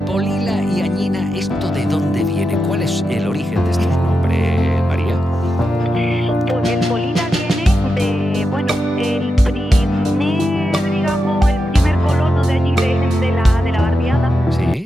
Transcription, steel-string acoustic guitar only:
Already playing: G3 B3 D4 G4
0.29 G3 B3 D4 G4
0.47 G2 D3 G3 B3 D4 G4
0.80 G3 B3 D4 G4
0.99 G3 B3 D4 G4
1.33 G3 B3 D4 G4
1.50 G2 D3 E3 G3 B3 E4
1.84 E3 G3 B3 E4
2.01 E3 G3 B3 E4
2.36 E3 G3 B3 E4
2.52 G2 D3 E3 G3 B3 E4
2.87 E3 G3 B3 E4
3.03 E3 G3 B3 E4
3.38 E3 G3 B3 E4
3.55 F2 C3 F3 A3 C4 F4
3.89 F3 A3 C4 F4
4.06 F3 A3 C4 F4
4.40 F3 A3 C4 F4
4.57 F2 C3 F3 A3 C4 F4
4.90 F3 A3 C4 F4
5.08 F3 A3 C4 F4
5.42 F3 A3 C4 F4
5.60 A#2 D3 A#3 D4 F4
5.93 D3 A#3 D4 F4
6.11 A#3 D4 F4
6.46 A#3 D4 F4
6.62 A#2 D3 A#3 D4 F4
6.96 D3 A#3 D4 F4
7.14 A#3 D4 F4
7.49 A#3 D4 F4
7.66 G2 D3 G3 B3 D4 G4
8.00 G3 B3 D4 G4
8.18 G3 B3 D4 G4
8.52 G3 B3 D4 G4
8.69 G2 D3 G3 B3 D4 G4
9.03 G3 B3 D4 G4
9.20 G3 B3 D4 G4
9.54 G3 B3 D4 G4
9.71 G2 D3 E3 G3 B3 G4
10.04 E3 G3 B3 G4
10.21 E3 G3 B3 G4
10.55 E3 G3 B3 G4
10.72 G2 D3 E3 G3 B3 G4
11.06 E3 G3 B3 G4
11.23 E3 G3 B3 G4
11.58 E3 G3 B3 G4
11.75 F2 C3 F3 A3 C4 F4
12.09 F3 A3 C4 F4
12.25 F3 A3 C4 F4
12.59 F3 A3 C4 F4
12.76 F2 C3 F3 A3 C4 F4
13.09 F3 A3 C4 F4
13.26 F3 A3 C4 F4
13.61 F3 A3 C4 F4
13.78 E2 B2 E3 G3 B3 E4
14.12 E3 G3 B3 E4
14.29 E3 G3 B3 E4
14.64 E3 G3 B3 E4

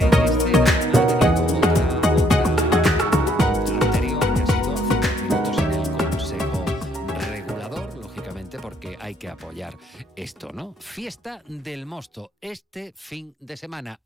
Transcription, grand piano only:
Already playing: B2 B3 A#4 C#5 D#5
0.93 B2 B3 A#4 C#5 F#5
1.21 E3 B3 G#4 D#5 F#5
2.73 E6 G#6
2.86 D#6 F#6
3.00 C#6 E6
3.13 A#5 C#6
3.27 G#5 B5
3.39 G#3 D#4 A#4 B4 F#5
5.30 G#3 D#4 A#4 B4 F#5
5.57 D#3 D#4 G4 C#5 E5
6.95 A#5
7.09 G#5
7.22 G5
7.48 B2 B3 A#4 C#5 D#5
9.41 B5 D#6
9.68 A#5 C#6
9.82 F#5 A#5
9.94 E3 B3 F#4 G#4 D#5
11.84 E3 B3 F#4 G#4 F#5

